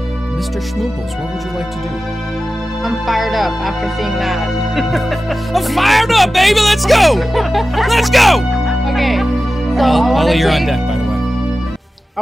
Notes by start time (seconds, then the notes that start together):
Already playing: B1 B2 D4 B4 D5
0.47 E5
1.12 A1 A2 E4 C5 F#5 E6 A6
1.79 G5 F#6
2.45 A5
3.77 F#5
3.83 A#6
5.09 E5
6.40 B1 B2 B3 D4 D5 B5 F#6
7.06 E5 C6
7.73 F#5
9.05 D5
9.70 E5
10.35 F#5
11.02 D5
11.68 A1 A2 E4 C5 E5 A5